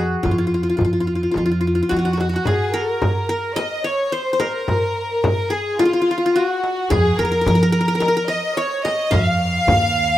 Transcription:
0.00 0.13 F2 medium
0.00 0.29 F#4 medium
0.00 1.07 G#4 medium
0.00 0.17 A#4 medium
0.23 0.69 F2 medium
0.23 0.31 F4 medium
0.23 frame drum medium
0.23 darbuka dum medium
0.31 0.38 F4 soft
0.38 0.46 F4 medium
0.47 0.54 F4 soft
0.54 0.63 F4 medium
0.54 darbuka ka soft
0.63 0.69 F4 medium
0.69 0.76 F4 soft
0.77 1.24 F2 medium
0.77 0.84 F4 soft
0.77 frame drum medium
0.81 0.92 F4 soft
0.81 darbuka dum medium
0.93 1.00 F4 soft
0.93 darbuka ka soft
1.00 1.07 F4 soft
1.07 1.15 F4 soft
1.15 1.23 F4 soft
1.23 1.31 F4 soft
1.31 1.37 F4 soft
1.31 frame drum medium
1.36 1.79 F2 medium
1.36 1.45 F4 soft
1.36 darbuka tek medium
1.46 1.51 F4 medium
1.51 1.60 F4 soft
1.51 darbuka ka soft
1.61 1.67 F4 medium
1.67 1.75 F4 soft
1.75 1.82 F4 medium
1.75 darbuka ka soft
1.83 1.90 F4 soft
1.89 2.35 F2 medium
1.89 1.96 F4 medium
1.89 1.98 F#4 medium
1.89 2.43 F#4 medium
1.89 2.48 F#4 medium
1.89 darbuka tek medium
1.96 2.11 F4 medium
1.96 2.05 F#4 medium
2.05 2.13 F#4 medium
2.05 darbuka ka medium
2.13 2.20 F#4 medium
2.17 2.29 F#4 medium
2.17 darbuka tek medium
2.17 frame drum medium
2.29 2.35 F#4 soft
2.34 3.66 F#4 medium
2.34 darbuka ka medium
2.45 2.75 G#4 medium
2.45 2.76 G#4 medium
2.45 3.68 G#4 medium
2.45 frame drum loud
2.45 darbuka dum medium
2.74 3.29 A#4 medium
2.74 3.58 A#4 medium
2.74 3.29 A#4 medium
3.02 frame drum medium
3.02 darbuka dum loud
3.29 4.39 A#4 medium
3.29 3.60 A#4 medium
3.56 4.51 D#5 loud
3.56 3.85 D#5 medium
3.56 3.88 D#5 medium
3.56 darbuka tek medium
3.56 frame drum medium
3.84 4.13 C#5 medium
3.84 4.18 C#5 medium
3.84 4.16 C#5 medium
3.84 darbuka ka soft
4.12 4.41 C5 medium
4.12 4.33 C5 medium
4.12 4.43 C5 medium
4.33 5.39 C5 medium
4.39 5.51 A#4 medium
4.39 5.55 A#4 medium
4.39 5.25 A#4 medium
4.39 darbuka tek medium
4.39 frame drum medium
4.68 frame drum medium
4.68 darbuka dum medium
5.11 darbuka ka soft
5.24 5.54 A#4 medium
5.24 frame drum loud
5.24 darbuka dum medium
5.50 6.71 G#4 medium
5.50 5.80 G#4 medium
5.50 5.84 G#4 medium
5.79 6.31 F4 medium
5.79 5.85 F4 medium
5.79 6.39 F4 medium
5.79 darbuka tek medium
5.79 frame drum medium
5.85 5.93 F4 medium
5.93 6.01 F4 medium
6.02 6.10 F4 medium
6.11 6.17 F4 medium
6.18 6.25 F4 medium
6.26 6.42 F4 medium
6.36 7.66 F#4 medium
6.36 6.91 F#4 medium
6.36 6.93 F#4 medium
6.64 darbuka tek medium
6.90 7.13 F2 medium
6.90 8.11 G#4 medium
6.90 7.19 G#4 medium
6.90 7.20 G#4 medium
6.90 frame drum loud
6.90 darbuka dum medium
7.19 7.40 F2 medium
7.19 7.73 A#4 loud
7.19 7.24 A#4 medium
7.19 7.73 A#4 medium
7.25 7.31 A#4 medium
7.32 7.41 A#4 medium
7.32 darbuka ka soft
7.41 7.47 A#4 medium
7.46 8.33 F3 medium
7.46 7.55 A#4 medium
7.46 frame drum medium
7.46 darbuka dum medium
7.55 7.62 A#4 medium
7.63 7.72 A#4 medium
7.72 7.80 A#4 medium
7.72 8.31 A#4 medium
7.72 8.26 A#4 medium
7.81 7.88 A#4 medium
7.88 7.95 A#4 medium
7.95 8.00 A#4 medium
8.00 8.08 A#4 medium
8.00 darbuka tek medium
8.00 frame drum medium
8.08 8.16 A#4 medium
8.17 9.30 A#4 medium
8.28 8.84 D#5 medium
8.28 8.59 D#5 medium
8.28 8.58 D#5 medium
8.28 darbuka ka soft
8.57 9.59 C#5 loud
8.57 8.85 C#5 medium
8.85 9.80 D#5 medium
8.85 9.15 D#5 medium
8.85 9.14 D#5 medium
8.85 darbuka tek medium
8.85 frame drum medium
9.11 9.56 F2 medium
9.11 10.17 F5 medium
9.11 10.17 F5 loud
9.11 frame drum loud
9.11 darbuka dum medium
9.41 darbuka ka soft
9.67 10.17 D#2 medium
9.67 darbuka dum loud
9.67 frame drum loud

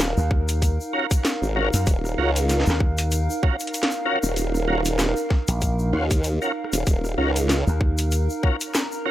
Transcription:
0.00 0.14 D#1 loud
0.00 9.11 D#4 medium
0.00 9.11 A#4 medium
0.00 8.21 F5 medium
0.00 snare loud
0.00 closed hi-hat medium
0.00 shaker medium
0.17 0.77 D#2 loud
0.17 shaker soft
0.31 kick loud
0.49 closed hi-hat medium
0.49 shaker medium
0.62 kick medium
0.62 closed hi-hat medium
0.62 shaker medium
0.81 shaker soft
0.93 1.06 C#4 medium
0.93 1.06 F4 medium
0.93 1.06 F#4 medium
0.93 1.06 A#4 loud
1.11 kick loud
1.11 closed hi-hat medium
1.11 shaker medium
1.25 snare loud
1.25 closed hi-hat medium
1.25 shaker medium
1.42 1.71 G#1 medium
1.42 shaker soft
1.56 1.69 C#4 medium
1.56 1.69 F4 medium
1.56 1.69 F#4 medium
1.56 1.69 A#4 loud
1.56 cross-stick medium
1.73 1.85 F#2 loud
1.73 closed hi-hat medium
1.73 shaker medium
1.86 2.16 D#1 loud
1.86 kick loud
1.86 closed hi-hat medium
1.86 shaker medium
2.05 cross-stick soft
2.05 shaker soft
2.18 2.64 C#2 loud
2.18 2.31 C#4 loud
2.18 2.31 F4 medium
2.18 2.31 F#4 medium
2.18 2.31 A#4 loud
2.36 closed hi-hat medium
2.36 shaker medium
2.49 snare medium
2.49 closed hi-hat medium
2.49 shaker medium
2.60 snare medium
2.66 3.27 D#2 loud
2.66 snare loud
2.66 shaker soft
2.80 kick loud
2.98 closed hi-hat medium
2.98 shaker medium
3.11 closed hi-hat medium
3.11 shaker medium
3.30 shaker soft
3.43 3.56 C#4 medium
3.43 3.56 F4 medium
3.43 3.56 F#4 medium
3.43 3.56 A#4 loud
3.43 kick loud
3.60 closed hi-hat soft
3.60 shaker medium
3.67 closed hi-hat soft
3.74 closed hi-hat medium
3.74 shaker medium
3.83 snare loud
3.83 closed hi-hat medium
3.91 shaker soft
4.05 4.19 C#4 loud
4.05 4.19 F4 medium
4.05 4.19 F#4 medium
4.05 4.19 A#4 loud
4.23 5.14 D#1 loud
4.23 shaker medium
4.36 closed hi-hat medium
4.36 shaker medium
4.54 cross-stick soft
4.54 shaker soft
4.68 4.81 C#4 loud
4.68 4.81 F4 medium
4.68 4.81 F#4 medium
4.68 4.81 A#4 loud
4.85 closed hi-hat medium
4.85 shaker medium
4.99 snare loud
4.99 closed hi-hat medium
4.99 shaker medium
5.17 shaker soft
5.30 kick loud
5.30 snare soft
5.48 5.91 A#1 loud
5.48 closed hi-hat medium
5.48 shaker medium
5.61 kick medium
5.61 closed hi-hat medium
5.61 shaker medium
5.79 shaker soft
5.93 6.39 D#2 loud
5.93 6.06 C#4 medium
5.93 6.06 F4 medium
5.93 6.06 F#4 medium
5.93 6.06 C5 medium
6.11 kick loud
6.11 closed hi-hat medium
6.11 shaker medium
6.24 closed hi-hat medium
6.24 shaker medium
6.42 6.52 C#4 medium
6.42 6.52 F4 medium
6.42 6.52 F#4 medium
6.42 6.52 A#4 loud
6.42 shaker soft
6.64 cross-stick soft
6.73 6.85 D#1 loud
6.73 closed hi-hat medium
6.73 shaker medium
6.87 7.16 D#1 loud
6.87 kick loud
6.87 closed hi-hat medium
6.87 shaker medium
7.05 cross-stick soft
7.05 shaker soft
7.18 7.64 C#2 loud
7.18 7.31 C#4 loud
7.18 7.31 F4 medium
7.18 7.31 F#4 medium
7.18 7.31 A#4 loud
7.36 closed hi-hat medium
7.36 shaker medium
7.49 snare loud
7.49 closed hi-hat medium
7.49 shaker medium
7.67 8.27 D#2 loud
7.67 shaker soft
7.81 kick loud
7.98 closed hi-hat medium
7.98 shaker medium
8.11 closed hi-hat soft
8.11 shaker medium
8.17 9.11 A#5 medium
8.30 shaker soft
8.43 8.56 C#4 medium
8.43 8.56 F4 medium
8.43 8.56 F#4 medium
8.43 8.56 A#4 loud
8.43 kick loud
8.61 closed hi-hat medium
8.61 shaker medium
8.74 snare loud
8.74 closed hi-hat soft
8.74 shaker medium
8.92 shaker soft
9.06 9.11 C#4 loud
9.06 9.11 F4 medium
9.06 9.11 F#4 medium
9.06 9.11 A#4 loud

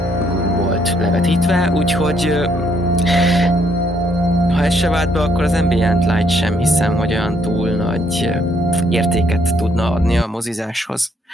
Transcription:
0.00 8.95 A#1 medium
0.00 8.94 F2 medium
0.00 2.79 D#4 medium
0.00 8.95 F5 medium
6.63 10.22 D#3 medium
8.96 10.22 A#1 medium
8.96 10.22 F2 medium
9.17 10.22 D#2 medium
10.00 10.22 C#2 medium

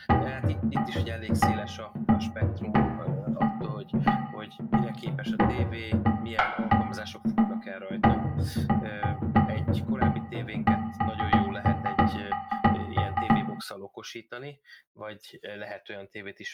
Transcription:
0.09 taiko loud
0.09 taiko low-mid medium
0.09 taiko high medium
0.09 high woodblock medium
0.43 taiko low-mid loud
0.63 taiko high medium
0.76 taiko high medium
0.76 high woodblock soft
0.96 taiko low-mid medium
1.29 taiko low-mid medium
1.29 taiko high medium
1.42 taiko low-mid loud
1.42 taiko high medium
1.42 high woodblock medium
1.95 taiko high medium
2.09 taiko low-mid medium
2.09 taiko high medium
2.09 high woodblock soft
2.42 taiko low-mid loud
2.61 taiko high medium
2.74 taiko loud
2.74 taiko mid medium
2.74 taiko high medium
2.74 high woodblock soft
3.07 taiko mid loud
3.27 taiko high medium
3.40 taiko high medium
3.40 high woodblock soft
3.61 taiko mid medium
3.93 taiko mid loud
3.93 taiko high medium
4.06 taiko mid loud
4.06 taiko high medium
4.06 high woodblock medium
4.59 taiko high medium
4.73 taiko mid loud
4.73 taiko high medium
4.73 high woodblock soft
5.07 taiko mid medium
5.26 taiko high medium
5.39 taiko loud
5.39 taiko high medium
5.39 high woodblock soft
5.59 taiko low-mid loud
5.92 taiko low-mid loud
5.92 taiko high medium
6.05 taiko low-mid medium
6.05 taiko high medium
6.05 high woodblock soft
6.39 taiko rim medium
6.59 taiko high medium
6.71 taiko low-mid loud
6.71 taiko high medium
6.71 high woodblock medium
7.25 taiko high medium
7.38 taiko high medium
7.38 high woodblock soft
7.90 taiko high medium
8.04 taiko loud
8.04 taiko low-mid medium
8.04 taiko mid medium
8.04 taiko high medium
8.04 high woodblock soft
8.24 taiko low-mid medium
8.24 taiko mid medium
8.37 taiko low-mid medium
8.37 taiko mid medium
8.56 taiko low-mid medium
8.56 taiko mid medium
8.56 taiko high medium
8.69 taiko low-mid medium
8.69 taiko mid medium
8.69 taiko high medium
8.69 high woodblock soft
9.03 taiko low-mid medium
9.03 taiko mid medium
9.03 high woodblock soft
9.22 taiko low-mid medium
9.22 taiko mid medium
9.22 taiko high medium
9.35 taiko low-mid medium
9.35 taiko mid loud
9.35 taiko high medium
9.35 high woodblock medium
9.55 taiko low-mid medium
9.55 taiko mid medium
9.68 taiko low-mid loud
9.68 taiko mid medium
9.68 taiko high medium
9.88 taiko high medium
10.01 taiko low-mid loud
10.01 taiko mid loud
10.01 taiko high medium
10.01 high woodblock soft
10.35 taiko medium
10.54 taiko high medium
10.67 taiko low-mid medium
10.67 taiko high medium
10.67 high woodblock soft
10.87 taiko high soft
11.00 taiko low-mid medium
11.00 taiko high medium
11.00 high woodblock soft
11.20 taiko low-mid medium
11.20 taiko high soft
11.20 high woodblock soft
11.33 taiko low-mid medium
11.33 taiko high medium
11.33 high woodblock medium
11.66 taiko low-mid medium
11.66 taiko high medium
11.66 high woodblock soft
11.86 taiko high soft
11.86 high woodblock soft
11.98 taiko low-mid loud
11.98 taiko high medium
11.98 high woodblock medium
12.18 taiko high soft
12.32 high woodblock soft
12.51 taiko high soft
12.51 high woodblock soft
12.64 taiko low-mid loud
12.64 taiko high medium
12.64 high woodblock medium
12.84 taiko high soft
12.97 taiko low-mid medium
12.97 high woodblock soft
13.17 taiko high soft
13.17 high woodblock soft
13.30 taiko mid loud
13.30 taiko high medium
13.30 high woodblock medium
13.50 taiko high soft

